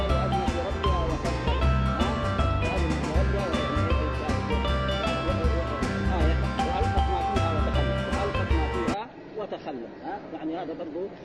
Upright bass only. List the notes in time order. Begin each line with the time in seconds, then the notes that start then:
0.09 C2
0.47 E2
0.70 E2
0.86 F1
1.23 B1
1.62 C2
1.99 E2
2.22 G2
2.38 G1
2.76 D2
3.15 C2
3.52 E2
3.75 G2
3.91 A#2
4.29 G2
4.67 C2
5.05 E2
5.28 G2
5.44 A#2
5.81 G2
6.20 C2
6.58 E2
6.80 G2
6.97 A#2
7.35 G2
7.74 C2
8.11 E2
8.34 G2
8.50 A#2
8.87 E2